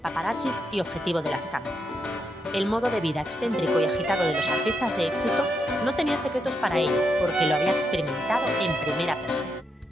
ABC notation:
X:1
M:4/4
L:1/16
Q:"Swing" 1/4=150
K:Dmix
V:1 name="Violin"
z16 | z16 | z2 c2 d3- d/2 =f/2 ^f2 e4 z2 | d12 z4 |
z2 c2 d4 f2 d4 z2 | e12 z4 |]
V:2 name="Steel-string acoustic guitar"
[A,,D,G,DEA]2 [G,DEA]2 [A,,D,G,DEA]2 z2 [A,,D,G,DEA]2 z2 [A,,D,G,DEA]2 z2 | [A,,D,G,DEA]2 [G,DEA]2 [A,,D,G,DEA]2 z2 [A,,D,G,DEA]2 z2 [A,,D,G,DEA]2 z2 | [D,A,CFA]2 [CFA]2 [D,A,CFA]2 z2 [D,A,CFA]2 z2 [D,A,CFA]2 z2 | [G,,D,=F,B,DG]2 [F,B,DG]2 [G,,D,F,B,DG]2 z2 [G,,D,F,B,DG]2 z2 [G,,D,F,B,DG]2 z2 |
[D,A,CFA]2 [CFA]2 [D,A,CFA]2 z2 [D,A,CFA]2 z2 [D,A,CFA]2 z2 | [A,,E,G,CEA]2 [G,CEA]2 [A,,E,G,CEA]2 z2 [D,A,CFA]2 z2 [D,A,CFA]2 z2 |]